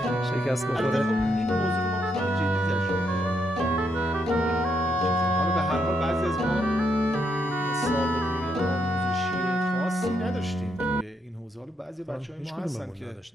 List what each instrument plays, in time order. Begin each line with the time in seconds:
0.03 harpsichord B3 D4 F#4, oboe B4
0.08 harpsichord B2, cello B2, violin D5
0.60 oboe G4
0.78 harpsichord A2, cello A2, oboe A4, violin D5
1.14 violin F#5
1.49 harpsichord F#2, cello F#2, oboe F#4
2.02 oboe A4
2.15 harpsichord B3 D4 G4
2.19 harpsichord G2, cello G2, oboe B4, violin E5
2.54 violin D5
2.89 harpsichord F#2, cello F#2
3.08 oboe C#5
3.25 oboe D5
3.56 harpsichord B3 C#4 G4, oboe C#5, violin E5
3.61 cello E2, harpsichord E2
3.78 oboe A4
3.95 oboe B4
4.14 oboe G4
4.26 harpsichord A#3 C#4 F#4, oboe A#4, violin F#5
4.31 cello E2, harpsichord E2
4.65 oboe C#5
5.01 cello F#2, harpsichord F#2
5.71 harpsichord E2, cello E2, violin C#5, oboe E5
6.26 oboe C#5
6.38 harpsichord B3 D4 F#4
6.43 harpsichord D2, cello D2, oboe B4, violin D5
6.62 oboe G4
6.79 oboe A4
7.14 harpsichord D3, cello D3, oboe G4, violin B5
7.51 oboe F#4
7.82 harpsichord B3 C#4 E4
7.87 harpsichord E2, cello E2, oboe A4
8.22 oboe G4
8.41 oboe E4
8.55 harpsichord B3 D4, oboe F#4, violin F#5
8.59 cello F#2, harpsichord F#2
9.33 harpsichord F#3, cello F#3
10.02 harpsichord A#3 C#4
10.07 cello F#2, harpsichord F#2
10.79 cello D2, harpsichord D2, oboe B4